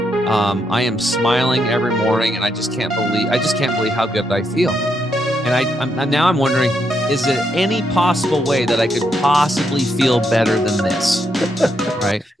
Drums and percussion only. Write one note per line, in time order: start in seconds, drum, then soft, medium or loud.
8.23 snare soft
8.23 closed hi-hat medium
8.35 closed hi-hat soft
8.46 open hi-hat loud
8.57 closed hi-hat soft
8.68 snare soft
8.68 closed hi-hat medium
8.79 closed hi-hat soft
8.90 open hi-hat loud
9.01 closed hi-hat soft
9.12 snare soft
9.12 closed hi-hat medium
9.23 closed hi-hat soft
9.35 open hi-hat loud
9.46 closed hi-hat soft
9.57 snare soft
9.57 closed hi-hat medium
9.68 closed hi-hat soft
9.79 open hi-hat medium
9.90 closed hi-hat soft
10.01 snare soft
10.01 closed hi-hat medium
10.12 closed hi-hat soft
10.23 open hi-hat loud
10.35 closed hi-hat soft
10.46 snare medium
10.46 closed hi-hat medium
10.57 closed hi-hat soft
10.68 open hi-hat loud
10.79 closed hi-hat soft
10.90 snare medium
10.90 closed hi-hat medium
11.01 closed hi-hat soft
11.12 open hi-hat loud
11.24 closed hi-hat soft
11.35 snare medium
11.35 open hi-hat medium
11.46 closed hi-hat soft
11.57 open hi-hat loud
11.68 closed hi-hat soft
11.79 snare medium
11.79 closed hi-hat medium
11.90 closed hi-hat soft
12.01 open hi-hat loud